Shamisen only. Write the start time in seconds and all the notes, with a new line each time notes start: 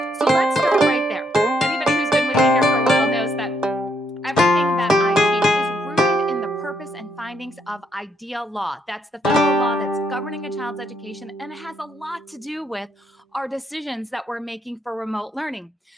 Already playing: D4
0.21 D4
0.27 C4
0.59 D5 F5
0.67 C5
0.71 G4 G#4
0.78 D4 F4
1.35 C4
1.86 D4
2.12 D4
2.37 C4
2.62 D4
2.86 C4
3.08 D4
3.63 G3
4.38 F3
4.90 G3
5.16 G#3
5.42 G#3
5.99 F3
6.45 F#3
6.74 G3
9.25 G#3
9.36 G3